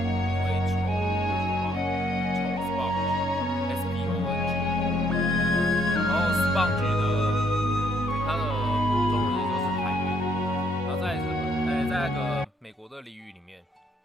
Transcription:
Already playing: F#1 F#2 A#3 C#4 C#5
0.05 D#4 F#5
0.88 G#3 C#5 G#5
1.32 F#3
1.74 A#3 C#4 D#5 F#5
2.15 C#4
2.56 A#3 C#4 C#5 A#5
2.98 D#4
3.39 B3 C#4
3.83 A#3
4.06 F3
4.10 G#3
4.14 C#4
4.19 C#5
4.23 F1 F2 G#3 C#4 C#5 G#5
4.68 G#3
5.11 F4 D#5 G#6
5.54 C#5
5.96 F#1 F#2 D#4 F6
6.38 C#4
6.63 G#2
6.67 G#3
6.72 D#4
6.76 B4
6.81 G#1 G#2 B3 B4 D#6
7.66 B3 G#4
8.08 C#4 C#6
8.50 B3 D#4 B5
8.92 F4
9.18 F#2
9.22 C#4
9.27 F#4
9.31 F#4 C#5
9.36 F#1 F#2 C#4 A#5
9.78 G#5
10.21 C#4 A#4 A#5
10.66 B4
11.08 D#2 A#3 F#4 C#5 F#5
11.79 C#3
11.83 C#4
11.88 G#4
11.92 G#4 C#5
11.97 C#2 C#4 C#5 F#5

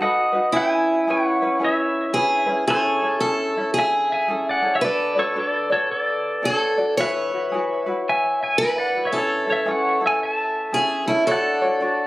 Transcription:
Already playing: F#4
0.00 D#4 F#4 A4 B4 D#5 F#5
0.33 D#4 F#4 B4
0.52 C#4 E4 G#4 B4
0.57 E5 G#5
1.07 C#4 E4 G#4 B4 C#5 F#5
1.42 C#4 E4 B4
1.59 C#4 E4 G#4 B4
1.64 C#5 E5
2.13 C#4 E4 G#4 B4
2.46 C#4 E4 B4
2.67 C#4 E4 G#4 A4 C#5
3.02 C#4 E4 A4
3.20 C#4 E4 G#4 A4
3.57 C#4 E4
3.74 G#4
3.79 E5 G#5
4.12 E5 G#5
4.28 C#4 E4 G#4 A4
4.49 D5 F#5
4.62 C#4 E4 A4
4.75 C#5 E5
4.81 D4 F#4 A4 B4 D5
5.15 D4 F#4 A4 D5
5.19 C#5
5.34 D4 F#4 A4 D5
5.38 A4 D5
5.70 D4 F#4 A4 C#5 D5
5.92 A4 D5
6.42 D4 F#4 A4 D5
6.49 C#5
6.78 D4 F#4 D5
6.97 E4 F#4 G#4 B4 C#5 E5
7.32 E4 F#4 B4
7.52 E4 F#4 G#4 B4
7.86 E4 F#4 B4
8.09 E5 G#5
8.43 E5 G#5
8.58 E4 F#4 G#4 B4
8.78 D5 F#5
8.95 E4 F#4 B4
9.05 C#5 E5
9.12 C#4 E4 G#4 A4
9.16 A4 C#5
9.46 C#4 E4 A4
9.50 C#5 E5
9.66 C#4 E4 G#4 A4 C#5
9.71 F#5
10.01 C#4 E4 A4
10.06 E5 G#5
10.23 E5 A5
10.72 C#4 E4 G#4 A4
11.07 C#4 E4 A4
11.26 D4 F#4 A4 C#5
11.31 D5 F#5
11.62 D4 F#4 C#5
11.80 D4 F#4 A4 C#5

